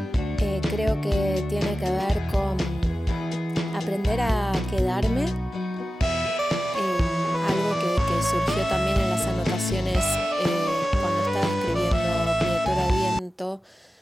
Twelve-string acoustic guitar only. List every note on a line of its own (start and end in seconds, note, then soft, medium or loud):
0.00 0.13 G3 soft
0.00 0.14 B3 soft
0.00 0.14 D4 soft
0.00 0.14 G4 medium
0.14 0.39 D3 medium
0.14 0.39 A3 medium
0.14 0.38 D4 medium
0.14 0.36 F#4 medium
0.37 0.62 A3 soft
0.37 0.63 D4 soft
0.37 0.63 F#4 soft
0.62 0.87 D3 medium
0.62 0.88 A3 medium
0.62 0.87 D4 medium
0.62 0.85 F#4 medium
0.87 1.10 A3 soft
0.87 1.11 D4 soft
0.87 1.12 F#4 soft
1.11 1.36 D3 medium
1.11 1.36 A3 medium
1.11 1.36 D4 medium
1.11 1.33 F#4 medium
1.35 1.59 A3 soft
1.35 1.60 D4 soft
1.35 1.60 F#4 medium
1.59 1.85 D3 medium
1.59 1.85 A3 medium
1.59 1.85 D4 medium
1.59 1.83 F#4 medium
1.84 2.10 A3 soft
1.84 2.10 D4 medium
1.84 2.09 F#4 medium
2.08 2.34 E2 medium
2.08 2.34 B2 medium
2.08 2.34 E3 medium
2.08 2.34 G#3 medium
2.08 2.33 B3 medium
2.08 2.32 G#4 medium
2.33 2.57 E3 soft
2.33 2.58 G#3 medium
2.33 2.59 B3 soft
2.33 2.58 G#4 medium
2.58 2.83 E3 medium
2.58 2.84 G#3 medium
2.58 2.83 B3 medium
2.58 2.82 G#4 medium
2.83 3.07 E3 soft
2.83 3.07 G#3 soft
2.83 3.08 B3 soft
2.83 3.08 G#4 medium
3.07 3.32 E2 medium
3.07 3.32 B2 medium
3.07 3.32 E3 medium
3.07 3.32 G#3 medium
3.07 3.31 B3 medium
3.07 3.30 G#4 medium
3.31 3.53 E3 soft
3.31 3.55 G#3 soft
3.31 3.56 B3 medium
3.31 3.56 G#4 medium
3.55 3.80 E3 medium
3.55 3.80 G#3 medium
3.55 3.80 B3 medium
3.55 3.79 G#4 medium
3.80 4.05 E3 soft
3.80 4.05 G#3 soft
3.80 4.04 B3 medium
3.80 4.05 G#4 medium
4.04 4.30 B2 medium
4.04 4.30 F#3 medium
4.04 4.30 B3 medium
4.04 4.29 D#4 medium
4.04 4.28 F#4 medium
4.29 4.53 B3 soft
4.29 4.54 D#4 soft
4.29 4.54 F#4 medium
4.53 4.79 F#3 medium
4.53 4.79 B3 medium
4.53 4.78 D#4 medium
4.53 4.77 F#4 medium
4.78 5.03 B3 soft
4.78 5.04 D#4 soft
4.78 5.03 F#4 soft
5.03 5.28 B2 medium
5.03 5.28 F#3 medium
5.03 5.28 B3 medium
5.03 5.28 D#4 medium
5.03 5.26 F#4 medium
5.27 5.52 B3 soft
5.27 5.53 D#4 soft
5.27 5.52 F#4 soft
5.52 5.77 F#3 medium
5.52 5.78 B3 medium
5.52 5.77 D#4 medium
5.52 5.75 F#4 medium
5.76 6.01 B3 soft
5.76 6.02 D#4 soft
5.76 6.01 F#4 medium
6.01 6.26 E2 medium
6.01 6.26 B2 medium
6.01 6.27 E3 medium
6.01 6.26 B3 medium
6.01 6.25 E4 medium
6.01 6.24 G#4 medium
6.25 6.51 E3 soft
6.25 6.51 B3 soft
6.25 6.51 E4 soft
6.25 6.50 G#4 soft
6.51 6.76 E2 medium
6.51 6.76 B2 medium
6.51 6.76 E3 medium
6.51 6.75 B3 medium
6.51 6.75 E4 medium
6.51 6.73 G#4 medium
6.75 6.98 E3 soft
6.75 6.99 B3 soft
6.75 7.00 E4 soft
6.75 7.00 G#4 medium
6.99 7.24 E3 medium
6.99 7.25 B3 medium
6.99 7.24 E4 medium
6.99 7.23 G#4 medium
7.24 7.48 E3 soft
7.24 7.48 B3 soft
7.24 7.49 E4 soft
7.24 7.49 G#4 medium
7.49 7.73 E2 medium
7.49 7.74 B2 medium
7.49 7.74 E3 medium
7.49 7.73 B3 medium
7.49 7.72 E4 medium
7.49 7.71 G#4 medium
7.73 7.98 E3 soft
7.73 7.99 B3 soft
7.73 7.98 E4 soft
7.73 7.98 G#4 medium
7.98 8.23 A2 medium
7.98 8.23 A3 medium
7.98 8.23 C#4 medium
7.98 8.22 E4 medium
7.98 8.21 A4 medium
8.22 8.46 C#4 soft
8.22 8.46 E4 soft
8.22 8.47 A4 medium
8.46 8.71 A2 medium
8.46 8.72 A3 medium
8.46 8.72 C#4 medium
8.46 8.71 E4 medium
8.46 8.70 A4 medium
8.71 8.96 C#4 soft
8.71 8.97 E4 soft
8.71 8.96 A4 medium
8.96 9.21 A3 medium
8.96 9.21 C#4 medium
8.96 9.20 E4 medium
8.96 9.19 A4 medium
9.20 9.44 C#4 medium
9.20 9.45 E4 medium
9.20 9.45 A4 medium
9.44 9.70 A2 medium
9.44 9.70 A3 medium
9.44 9.70 C#4 medium
9.44 9.69 E4 medium
9.44 9.67 A4 loud
9.69 9.94 C#4 soft
9.69 9.95 E4 medium
9.69 9.94 A4 medium
9.94 10.19 G3 medium
9.94 10.18 B3 medium
9.94 10.19 D4 medium
9.94 10.17 A4 medium
10.18 10.43 B3 medium
10.18 10.42 D4 soft
10.18 10.43 A4 medium
10.43 10.68 G3 medium
10.43 10.68 B3 medium
10.43 10.69 D4 medium
10.43 10.67 A4 medium
10.68 10.93 B3 soft
10.68 10.92 D4 soft
10.68 10.93 A4 medium
10.92 11.17 G3 medium
10.92 11.17 B3 medium
10.92 11.18 D4 medium
10.92 11.15 A4 medium
11.16 11.42 B3 soft
11.16 11.41 D4 soft
11.16 11.42 A4 medium
11.42 11.67 G3 medium
11.42 11.67 B3 medium
11.42 11.67 D4 medium
11.42 11.65 A4 medium
11.66 11.91 C#4 medium
11.66 11.91 E4 soft
11.66 11.91 A4 medium
11.91 12.16 A2 medium
11.91 12.16 A3 medium
11.91 12.17 C#4 medium
11.91 12.16 E4 medium
11.91 12.14 A4 medium
12.15 12.40 C#4 soft
12.15 12.40 E4 soft
12.15 12.40 A4 medium
12.40 12.65 A2 medium
12.40 12.65 A3 medium
12.40 12.65 C#4 medium
12.40 12.65 E4 medium
12.40 12.63 A4 medium
12.64 12.88 C#4 soft
12.64 12.89 E4 soft
12.64 12.89 A4 soft
12.89 13.14 A3 medium
12.89 13.14 C#4 medium
12.89 13.13 E4 medium
12.89 13.11 A4 medium
13.12 13.19 C#4 soft
13.12 13.19 E4 soft
13.12 13.19 A4 medium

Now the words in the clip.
eh, creo que tiene que ver con aprender a quedarme, em, algo que, surgió también en las anotaciones eh, cuando estaba escribiendo Criatura del Viento,